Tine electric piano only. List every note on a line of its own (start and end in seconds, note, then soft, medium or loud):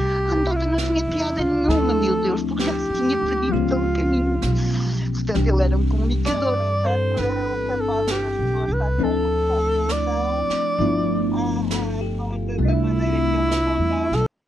0.00 1.66 C3 soft
0.00 1.67 G3 soft
0.00 1.68 A3 soft
0.00 1.68 C4 soft
0.00 1.69 E5 soft
1.70 3.48 F3 soft
1.70 3.52 A3 soft
1.70 3.51 C4 soft
1.70 3.51 D4 soft
1.70 3.52 E4 medium
3.49 5.33 F3 soft
3.49 5.34 G#3 soft
3.49 5.34 B3 soft
3.53 5.35 C#4 soft
3.53 5.35 G4 soft
5.35 8.98 E3 soft
5.35 8.98 G3 soft
5.35 6.84 C4 soft
5.35 6.85 D4 soft
5.35 8.99 G4 soft
6.85 8.97 C4 soft
6.85 8.98 D4 soft
6.85 8.98 E4 soft
6.85 8.99 A4 soft
8.99 10.79 F3 soft
8.99 10.79 A3 soft
8.99 10.80 C4 soft
8.99 10.80 D4 soft
8.99 10.80 E4 soft
10.80 12.60 F3 soft
10.80 12.58 A3 soft
10.80 12.61 B3 soft
10.80 12.61 D4 soft
10.80 12.61 E4 medium
11.72 12.26 A4 soft
12.01 12.47 G4 soft
12.31 12.77 F4 soft
12.58 14.27 G3 soft
12.58 14.27 A3 soft
12.63 14.27 C4 soft
12.63 14.27 D4 soft
12.69 14.27 E5 soft